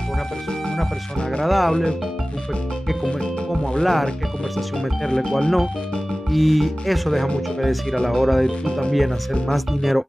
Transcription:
Already playing: G5
0.14 D#2, bombo low, bombo rim, long guiro
0.30 D#4 G4 A#4
0.47 D#4 G4 A#4, bombo rim, high conga, short guiro
0.64 bombo rim, high conga, short guiro
0.81 G2, bombo low, bombo rim, long guiro
1.15 D#2 D#4 G4 A#4 G5, bombo rim, high conga, low conga, short guiro
1.33 D#5, bombo rim, short guiro
1.51 F2 C5, bombo low, bombo rim, long guiro
1.67 C4 F4 A4 C5
1.84 C4 F4 A4, bombo rim, high conga, short guiro
2.02 C4 F4 A4 D#5, bombo rim, high conga, short guiro
2.19 C2 F5, bombo low, bombo rim, long guiro
2.37 D5
2.52 C2 C4 F4 A4, bombo rim, high conga, short guiro
2.70 C5, bombo rim, short guiro
2.86 F2 C5, bombo low, bombo rim, long guiro
3.03 C4 F4 C5
3.19 C4 F4 A4 C5, bombo rim, high conga, short guiro
3.36 C4 F4 A4, bombo rim, high conga, short guiro
3.54 C2, bombo low, bombo rim, long guiro
3.71 G5
3.88 C2 C4 F4 A4 F5, bombo rim, high conga, short guiro
4.05 D#5, bombo rim, short guiro
4.22 G2 D5, bombo low, bombo rim, long guiro
4.39 D4 G4 A#4
4.43 D5
4.55 D4 G4 A#4, bombo rim, high conga, short guiro
4.72 D4 G4 A#4 F5, bombo rim, high conga, short guiro
4.90 D2 G5, bombo low, bombo rim, long guiro
5.23 D2 D4 G4 A#4 G5, bombo rim, high conga, short guiro
5.41 bombo rim, short guiro
5.58 G2 G5, bombo low, bombo rim, long guiro
5.74 D4 G4 A#4 D#5
5.92 D4 G4 A#4 D5, bombo rim, high conga, short guiro
6.09 D4 G4 A#4, bombo rim, high conga, short guiro
6.26 D2, bombo low, bombo rim, long guiro
6.60 D2 D4 G4 A#4, bombo rim, high conga, short guiro
6.78 bombo rim, short guiro
6.94 F2 C5, bombo low, bombo rim, long guiro
7.11 C4 F4 A4 C5
7.29 C4 F4 A4, bombo rim, high conga, short guiro
7.46 C4 F4 A4 D#5, bombo rim, short guiro
7.63 C2 F5, bombo low, bombo rim, long guiro
7.79 D5
7.97 C2 C4 F4 A4, bombo rim, high conga, short guiro
8.14 C5, bombo rim, short guiro
8.32 F2, bombo low, bombo rim, long guiro
8.48 C4 F4 A4 C5
8.65 C4 F4 G4 C5, bombo rim, high conga, short guiro
8.82 C4 F4 C5, bombo rim, high conga, short guiro
8.99 C2, bombo low, bombo rim, long guiro
9.33 C2 C4 F4 A4, bombo low, bombo rim, high conga, short guiro
9.50 bombo rim, short guiro
9.67 G2 D5, bombo low, bombo rim, long guiro
9.84 D4 G4 A#4 D5

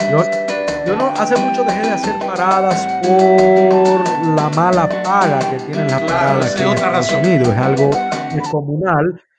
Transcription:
Already playing: D4 F#4 B4 E5
0.00 G3, pandeiro, tamborim, maracas, surdo
0.18 pandeiro, maracas
0.32 pandeiro, maracas
0.48 D4 F#4 B4 D5, pandeiro, maracas
0.68 D3, pandeiro, tamborim, maracas, surdo
0.86 D4 F#4 B4, pandeiro, maracas
0.95 A5
1.00 G5, pandeiro, tamborim
1.16 pandeiro, maracas
1.35 G3 C4 E4 B4, pandeiro, tamborim, maracas, surdo
1.54 pandeiro, maracas
1.69 pandeiro, tamborim, maracas, surdo
1.82 C4 E4 B4, pandeiro, maracas
2.03 G3 A5, pandeiro, maracas, surdo
2.20 C4 E4 B4 G5, pandeiro, tamborim, maracas
2.36 F#5, pandeiro, maracas
2.51 pandeiro, tamborim, maracas
2.70 A2 G3 C4 E4, pandeiro, tamborim, maracas, surdo
2.89 pandeiro, maracas
3.03 G3 C4 E4, pandeiro, maracas
3.19 E5, pandeiro, maracas
3.38 E3, pandeiro, tamborim, maracas, surdo
3.56 G3 C4 E4, pandeiro, maracas
3.71 A5, pandeiro, tamborim
3.85 A3 D4 F#4, pandeiro, maracas
4.06 B2, pandeiro, tamborim, maracas, surdo
4.23 pandeiro, maracas
4.38 A3 D4 F#4, pandeiro, tamborim, maracas
4.53 pandeiro, maracas
4.67 E5
4.73 F#3 D5, pandeiro, maracas, surdo
4.91 A3 D4 F#4, pandeiro, tamborim, maracas
5.04 F#5, pandeiro, maracas
5.21 G3 D4 E4 G5, pandeiro, tamborim, maracas
5.41 B2 G5, pandeiro, tamborim, maracas, surdo
5.59 pandeiro, maracas
5.73 G3 D4 E4 E5, pandeiro
5.89 pandeiro, maracas
6.08 B2, pandeiro, tamborim, maracas, surdo
6.27 G3 D4 E4, pandeiro, maracas
6.42 D5, pandeiro, tamborim, maracas
6.57 G3 B3 E4 E5, pandeiro, maracas
6.76 C3, pandeiro, tamborim, maracas, surdo
6.94 pandeiro, maracas
7.08 G3 B3 E4, pandeiro, tamborim, maracas, surdo
7.24 pandeiro, maracas
7.44 G2 G5, pandeiro, maracas, surdo
7.62 G3 B3 E4 F#5, pandeiro, tamborim, maracas
7.77 E5, pandeiro, maracas
7.92 F#5, pandeiro, tamborim, maracas
8.11 D3 A3 C4 F#4, pandeiro, tamborim, maracas, surdo
8.30 pandeiro, maracas
8.40 B5
8.44 A5, pandeiro, maracas

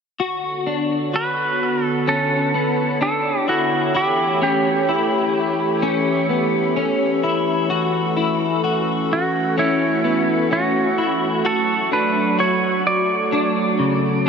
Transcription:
0.20 D3 B3 F#4 A4 C#5
0.67 D4
1.13 F#4 B4
1.84 A4
2.07 C#4 E4 A4
2.54 B3
3.01 D4 A4
3.48 E4 F#4
3.94 E3 A3 E4 G4
4.42 C#4 G4
4.89 E4
5.82 C#4
6.29 B3
6.76 C#4
7.23 E4
7.70 A3 C#4 F#4
8.17 E4
8.64 F#4
9.13 F#4
9.58 C#4 E4
10.04 B3
10.51 C#4 F#4
10.98 E4
11.45 F#3 F#4 A4
11.92 D4 B4
12.39 F#4 C#5
12.87 D5
13.32 D4
13.79 C#3

